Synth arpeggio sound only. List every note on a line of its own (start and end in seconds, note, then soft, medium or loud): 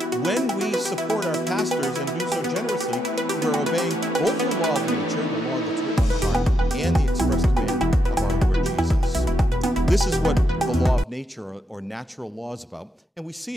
0.00 0.09 E4 medium
0.12 0.22 F#4 medium
0.25 0.36 B4 medium
0.37 0.46 E4 medium
0.49 0.60 E4 medium
0.61 0.67 F#4 medium
0.73 0.79 B4 loud
0.85 0.97 G4 medium
0.98 1.07 E4 loud
1.10 1.15 E4 medium
1.22 1.34 B4 medium
1.34 1.43 E4 medium
1.47 1.58 E4 medium
1.59 1.64 F#4 medium
1.71 1.76 B4 loud
1.83 1.95 B3 loud
1.96 2.04 E4 medium
2.07 2.17 E4 medium
2.20 2.31 B4 medium
2.32 2.37 G4 medium
2.44 2.53 B3 loud
2.56 2.62 F#4 medium
2.69 2.74 B4 medium
2.81 2.92 G4 medium
3.05 3.14 E4 medium
3.17 3.29 B4 loud
3.29 3.35 G4 loud
3.42 3.51 B3 medium
3.54 3.59 F#4 medium
3.66 3.72 B4 medium
3.78 3.90 G4 medium
4.03 4.12 E4 medium
4.15 4.26 B4 loud
4.27 4.33 G4 loud
4.39 4.48 B3 loud
4.51 4.61 E4 medium
4.64 4.75 B4 loud
4.76 4.81 G4 loud
4.88 4.97 B3 medium
5.98 6.07 E4 medium
6.10 6.21 B4 loud
6.22 6.28 G4 loud
6.35 6.43 B3 loud
6.46 6.52 F#4 medium
6.59 6.64 B4 loud
6.71 6.83 G4 medium
6.95 7.05 F#4 medium
7.08 7.19 B4 medium
7.20 7.29 E4 medium
7.32 7.41 E4 medium
7.44 7.50 F#4 medium
7.57 7.62 B4 loud
7.68 7.80 G4 medium
7.81 7.90 E4 loud
7.93 8.02 F#4 medium
8.05 8.17 B4 medium
8.17 8.27 E4 medium
8.30 8.41 E4 medium
8.42 8.47 F#4 medium
8.54 8.59 B4 loud
8.66 8.78 G4 medium
8.78 8.87 E4 loud
8.90 8.96 E4 medium
9.03 9.14 B4 medium
9.15 9.24 E4 medium
9.27 9.39 E4 medium
9.39 9.45 F#4 medium
9.52 9.57 B4 loud
9.64 9.75 B3 loud
9.76 9.85 E4 medium
9.88 9.97 E4 medium
10.01 10.12 B4 loud
10.12 10.18 G4 loud
10.25 10.34 B3 loud
10.37 10.42 F#4 medium
10.49 10.54 B4 loud
10.61 10.73 G4 medium
10.86 10.95 F#4 medium
10.98 11.04 B4 medium